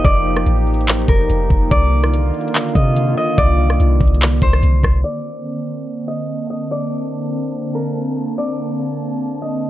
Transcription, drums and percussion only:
0.04 kick loud
0.04 closed hi-hat medium
0.37 cross-stick loud
0.47 closed hi-hat medium
0.67 closed hi-hat soft
0.74 closed hi-hat soft
0.81 closed hi-hat soft
0.88 clap loud
0.88 closed hi-hat soft
0.95 closed hi-hat medium
1.02 closed hi-hat medium
1.08 kick loud
1.08 closed hi-hat medium
1.30 closed hi-hat medium
1.50 kick medium
1.71 kick loud
1.71 closed hi-hat medium
2.03 cross-stick loud
2.13 closed hi-hat medium
2.34 closed hi-hat soft
2.41 closed hi-hat soft
2.48 closed hi-hat soft
2.55 clap loud
2.55 closed hi-hat medium
2.61 closed hi-hat medium
2.68 closed hi-hat medium
2.75 kick loud
2.75 closed hi-hat medium
2.96 closed hi-hat medium
3.38 kick loud
3.38 closed hi-hat medium
3.70 cross-stick medium
3.80 closed hi-hat medium
4.00 kick loud
4.00 closed hi-hat soft
4.00 open hi-hat soft
4.07 closed hi-hat soft
4.14 closed hi-hat medium
4.21 clap loud
4.21 closed hi-hat medium
4.42 kick loud
4.42 closed hi-hat medium
4.53 cross-stick medium
4.63 closed hi-hat medium
4.84 kick medium
4.84 cross-stick loud

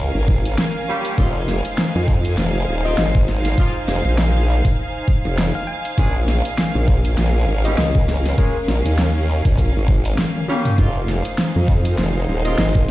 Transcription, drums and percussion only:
0.28 kick loud
0.45 closed hi-hat medium
0.58 snare loud
0.58 closed hi-hat medium
1.05 closed hi-hat medium
1.18 kick loud
1.18 closed hi-hat soft
1.48 snare soft
1.65 closed hi-hat medium
1.78 snare loud
1.78 closed hi-hat medium
2.08 kick loud
2.25 closed hi-hat medium
2.38 snare medium
2.38 closed hi-hat medium
2.98 snare loud
2.98 closed hi-hat soft
3.15 kick loud
3.28 snare soft
3.45 snare soft
3.45 closed hi-hat medium
3.58 kick loud
3.58 closed hi-hat soft
3.88 snare soft
4.05 closed hi-hat medium
4.18 snare loud
4.18 closed hi-hat medium
4.65 kick loud
4.65 closed hi-hat medium
5.08 kick loud
5.25 closed hi-hat medium
5.38 snare loud
5.38 closed hi-hat soft
5.85 closed hi-hat medium
5.98 kick loud
5.98 closed hi-hat medium
6.28 snare soft
6.45 closed hi-hat medium
6.58 snare loud
6.58 closed hi-hat medium
6.88 kick loud
7.05 closed hi-hat medium
7.18 snare medium
7.18 closed hi-hat medium
7.65 closed hi-hat medium
7.78 snare loud
7.78 closed hi-hat medium
7.95 kick loud
8.08 snare soft
8.25 snare soft
8.25 closed hi-hat medium
8.38 kick loud
8.38 closed hi-hat medium
8.68 snare soft
8.85 closed hi-hat medium
8.98 snare loud
8.98 closed hi-hat medium
9.45 kick loud
9.45 closed hi-hat medium
9.58 kick medium
9.58 closed hi-hat medium
9.88 kick loud
10.05 closed hi-hat medium
10.18 snare loud
10.18 closed hi-hat medium
10.35 high tom medium
10.48 mid tom medium
10.65 closed hi-hat medium
10.65 mid tom medium
10.78 kick loud
10.78 closed hi-hat medium
11.08 snare soft
11.25 closed hi-hat medium
11.38 snare loud
11.38 closed hi-hat medium
11.68 kick loud
11.85 closed hi-hat medium
11.98 snare medium
11.98 closed hi-hat medium
12.45 closed hi-hat medium
12.58 snare loud
12.58 closed hi-hat medium
12.75 kick loud

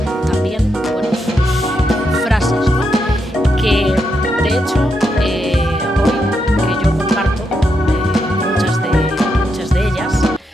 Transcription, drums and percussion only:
0.06 closed hi-hat medium
0.22 closed hi-hat soft
0.33 closed hi-hat medium
0.48 closed hi-hat soft
0.59 kick medium
0.59 closed hi-hat medium
0.74 closed hi-hat medium
0.85 clap medium
1.02 snare medium
1.12 snare medium
1.28 snare medium
1.37 kick loud
1.37 crash loud
1.53 closed hi-hat soft
1.63 closed hi-hat medium
1.79 kick medium
1.79 snare soft
1.79 closed hi-hat medium
1.90 snare loud
1.90 clap medium
2.15 closed hi-hat medium
2.31 kick loud
2.31 closed hi-hat medium
2.42 closed hi-hat medium
2.56 closed hi-hat soft
2.67 kick medium
2.67 closed hi-hat medium
2.82 closed hi-hat medium
2.94 snare loud
2.94 clap medium
3.09 kick medium
3.18 closed hi-hat medium
3.34 closed hi-hat medium
3.44 kick loud
3.44 closed hi-hat medium
3.61 closed hi-hat soft
3.71 kick medium
3.71 closed hi-hat medium
3.87 snare soft
3.87 closed hi-hat soft
3.98 snare loud
3.98 clap medium
4.12 closed hi-hat soft
4.23 closed hi-hat medium
4.38 closed hi-hat medium
4.50 closed hi-hat loud
4.65 closed hi-hat soft
4.75 kick medium
4.75 closed hi-hat medium
4.91 closed hi-hat medium
5.02 snare loud
5.02 clap loud
5.18 kick medium
5.18 closed hi-hat soft
5.28 closed hi-hat medium
5.43 closed hi-hat medium
5.54 kick loud
5.54 closed hi-hat medium
5.70 closed hi-hat soft
5.80 closed hi-hat medium
5.96 kick medium
5.96 snare soft
5.96 closed hi-hat soft
6.06 snare loud
6.06 clap medium
6.22 closed hi-hat soft
6.32 closed hi-hat medium
6.48 kick medium
6.48 closed hi-hat medium
6.59 closed hi-hat medium
6.74 closed hi-hat soft
6.84 kick medium
6.84 closed hi-hat medium
7.00 closed hi-hat medium
7.10 snare loud
7.10 clap loud
7.26 kick medium
7.26 closed hi-hat soft
7.36 closed hi-hat medium
7.52 closed hi-hat medium
7.62 kick loud
7.62 closed hi-hat medium
7.88 kick loud
7.88 closed hi-hat medium
8.04 snare soft
8.04 closed hi-hat soft
8.15 snare loud
8.15 clap medium
8.30 closed hi-hat soft
8.40 closed hi-hat medium
8.56 closed hi-hat medium
8.67 closed hi-hat loud
8.83 closed hi-hat soft
8.93 kick medium
8.93 closed hi-hat medium
9.09 closed hi-hat medium
9.19 snare loud
9.19 clap loud
9.35 kick medium
9.35 closed hi-hat soft
9.45 open hi-hat medium
9.61 closed hi-hat medium
9.71 kick loud
9.71 closed hi-hat medium
9.87 closed hi-hat soft
9.97 closed hi-hat medium
10.13 kick medium
10.13 snare soft
10.13 closed hi-hat soft
10.24 snare loud
10.24 clap medium

